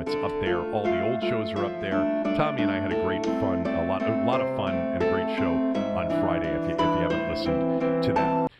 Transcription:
\new Staff \with { instrumentName = "Nylon-string guitar" } { \time 2/4 \key d \minor \tempo 4 = 86 << { a'4 f''4 | e''4 d''4 | a'4 d''4 | c''4 a'4 |
\key a \minor e''4. b''8 | c''4. a''8 | } \\ { d8 <a f'>8 <a f'>8 <a f'>8 | f8 <a d'>8 <a d'>8 <a d'>8 | a,8 <a c'>8 <a c'>8 <a c'>8 | c8 <a c'>8 <a c'>8 <a c'>8 |
gis,8 <e d'>8 <e d'>8 <e d'>8 | a,8 <e c'>8 <e c'>8 <e c'>8 | } >> }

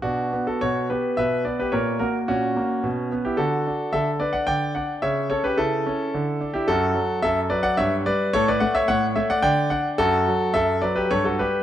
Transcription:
<<
  \new Staff \with { instrumentName = "Grand piano" } { \time 3/4 \key b \minor \tempo 4 = 109 <d' fis'>8. <fis' a'>16 <fis' cis''>8 <g' b'>8 <b' e''>8 <b' d''>16 <g' b'>16 | <ais' cis''>8 <fis' ais'>8 <cis' fis'>4.~ <cis' fis'>16 <e' g'>16 | <fis' a'>4 <a' e''>8 <b' d''>16 <d'' fis''>16 <d'' g''>8 <d'' fis''>8 | <cis'' e''>8 <a' cis''>16 <g' b'>16 <e' a'>4.~ <e' a'>16 <e' g'>16 |
\key d \major <fis' a'>4 <a' e''>8 <b' d''>16 <d'' fis''>16 <cis'' e''>8 <b' d''>8 | <a' cis''>16 <b' d''>16 <d'' fis''>16 <cis'' e''>16 <cis'' fis''>8 <cis'' e''>16 <d'' fis''>16 <d'' g''>8 <d'' fis''>8 | <fis' a'>4 <a' e''>8 <b' d''>16 <g' b'>16 <a' cis''>16 <fis' a'>16 <g' b'>8 | }
  \new Staff \with { instrumentName = "Grand piano" } { \clef bass \time 3/4 \key b \minor b,8 b8 b,8 b8 b,8 b8 | ais,8 ais8 ais,8 ais8 b,8 b8 | d8 d'8 d8 d'8 d8 d'8 | cis8 cis'8 cis8 cis'8 d8 d'8 |
\key d \major fis,8 fis8 fis,8 fis8 g,8 g8 | a,8 a8 a,8 a8 d8 d'8 | fis,8 fis8 fis,8 fis8 g,8 g8 | }
>>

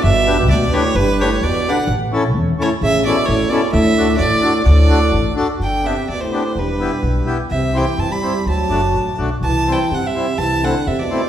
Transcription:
<<
  \new Staff \with { instrumentName = "Fiddle" } { \time 2/4 \key d \major \tempo 4 = 127 e''4 d''8 cis''8 | b'8 cis''8 d''8 fis''8 | r4. cis''8 | e''8 d''8 cis''8 d''8 |
e''4 d''4 | d''4. r8 | \key g \major g''8 e''8 d''16 c''8. | b'4. r8 |
e''8 g''8 a''16 b''8. | a''4. r8 | a''8 g''8 fis''16 e''8. | a''8 fis''8 e''16 d''8. | }
  \new Staff \with { instrumentName = "Accordion" } { \time 2/4 \key d \major r8 <d' g' b'>8 r8 <d' g' b'>8 | r8 <d' g' b'>8 r8 <d' g' b'>8 | r8 <cis' e' a'>8 r8 <cis' e' a'>8 | r8 <cis' e' a'>8 r8 <cis' e' a'>8 |
r8 <d' fis' a'>8 r8 <d' fis' a'>8 | r8 <d' fis' a'>8 r8 <d' fis' a'>8 | \key g \major r8 <b d' g'>8 r8 <b d' g'>8 | r8 <b e' g'>8 r8 <b e' g'>8 |
r8 <c' e' g'>8 r8 <c' e' g'>8 | r8 <a d' fis'>8 r8 <a d' fis'>8 | r8 <g c' e'>8 r8 <g c' e'>8 | r8 <a c' e'>8 r8 <a c' e'>8 | }
  \new Staff \with { instrumentName = "Euphonium" } { \clef bass \time 2/4 \key d \major b,4 b,8 a,8 | g,8 a,8 b,8 d8 | r4. a,8 | cis8 b,8 a,8 b,8 |
a,4 a,4 | a,4. r8 | \key g \major d8 c8 b,16 a,8. | g,4. r8 |
c8 e8 e16 g8. | fis4. r8 | e8 e8 c16 c8. | e8 d8 c16 b,8. | }
  \new Staff \with { instrumentName = "Upright bass" } { \clef bass \time 2/4 \key d \major g,,4 d,8 r8 | g,,4 e,8 r8 | a,,4 e,8 r8 | a,,4 a,,8 r8 |
d,4 a,,8 r8 | d,4 a,,8 r8 | \key g \major g,,4 d,8 r8 | e,,4 b,,8 r8 |
c,4 g,8 r8 | d,8 fis,,8 a,,8 b,,8 | c,4 g,8 r8 | c,4 e,8 r8 | }
>>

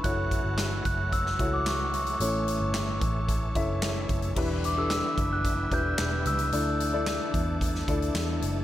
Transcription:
<<
  \new Staff \with { instrumentName = "Glockenspiel" } { \time 4/4 \key e \dorian \tempo 4 = 111 fis'''4. fis'''8 e'''8. d'''16 cis'''8 cis'''8~ | cis'''2. r4 | r8 d'''16 e'''16 e'''8. fis'''8. g'''4 e'''8~ | e'''2~ e'''8 r4. | }
  \new Staff \with { instrumentName = "Grand piano" } { \time 4/4 \key e \dorian <e' fis' a' cis''>4. r4 <e' fis' a' cis''>4 r8 | <cis' e' a' cis''>4. r4 <cis' e' a' e''>4 r8 | <d' e' g' b'>8 r16 <d' e' g' a'>4~ <d' e' g' a'>16 r8 <d' e' g' b'>4 r8 | <d' e' a' d''>8 r16 <d' e' a' d''>4~ <d' e' a' d''>16 r8 <d' e' a' d''>4 r8 | }
  \new Staff \with { instrumentName = "Grand piano" } { \clef bass \time 4/4 \key e \dorian r1 | a,4. r2 r8 | e4. r2 r8 | d4. r2 r8 | }
  \new Staff \with { instrumentName = "Tonewheel organ" } { \time 4/4 \key e \dorian fis'1 | r1 | <d e'>1 | d'1 | }
  \new Staff \with { instrumentName = "Tonewheel organ" } { \clef bass \time 4/4 \key e \dorian << { <e a cis'>1~ | <e a cis'>1 | <g b>1 | a1 | } \\ { fis1 | r1 | e1~ | e1 | } >> }
  \new Staff \with { instrumentName = "Fingered electric bass" } { \clef bass \time 4/4 \key e \dorian fis,,8. g,,8. fis,,4 cis,4. | a,,8. g,,8. a,,4 fis,,4 fis,,8 | e,,4~ e,,16 r16 fis,,4 e,,8 e,,8 cis,8 | d,4~ d,16 r16 e,4 d,8 e,8 fis,,8 | }
  \new DrumStaff \with { instrumentName = "Drums" } \drummode { \time 4/4 <hh bd>8 <hh bd>8 <hc hh sn>8 <hh bd>8 <hh bd>16 sn16 <hh bd>8 <hc hh sn>8 hh16 hh16 | hh8 hh8 <hc hh sn>8 <hh bd>8 <hh bd>8 <hh bd>8 <hc hh sn>8 <hh bd>16 hh16 | <cymc bd>8 hh8 <hc hh sn>8 <hh bd>8 <hh bd>8 <hh bd>8 <hc hh sn>8 hh16 hh16 | hh8 hh8 <hc hh sn>8 <hh bd>8 <hh bd>16 sn16 <hh bd>16 hh16 <hc hh sn>8 hh8 | }
>>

